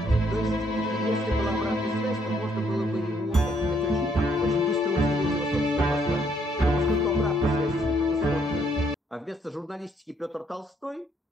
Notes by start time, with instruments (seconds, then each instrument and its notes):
0.08 double bass section A1, cello section A2, viola section A3, french horn section C4 E4, violin section E4 C5, taiko
1.31 taiko
2.55 french horn section E4
3.34 cello section D2, double bass section D2, viola section D3, french horn section F4, violin section A4 D5, taiko, triangle
3.62 cello section D2, double bass section D2, viola section F3
3.88 cello section D2, double bass section D2, viola section A3
4.16 cello section D2, double bass section D2, viola section D3
4.44 cello section D2, double bass section D2, viola section F3
4.97 double bass section D2, cello section D2, viola section D3, french horn section D4
5.25 double bass section D2, cello section D2, viola section F3
5.52 double bass section D2, cello section D2, viola section A3
5.79 double bass section D2, cello section D2, viola section D3, french horn section D4
6.06 cello section D2, double bass section D2, viola section F3
6.61 cello section D2, double bass section D2, viola section D3, french horn section F4, taiko
6.88 cello section D2, double bass section D2, viola section F3
7.15 double bass section D2, cello section D2, viola section A3
7.42 double bass section D2, cello section D2, viola section D3, french horn section E4
7.69 cello section D2, double bass section D2, viola section F3
7.83 taiko
8.22 cello section D2, double bass section D2, viola section D3, french horn section D4, violin section A4 D5
8.51 cello section D2, double bass section D2, viola section F3
8.77 double bass section D2, cello section D2, viola section A3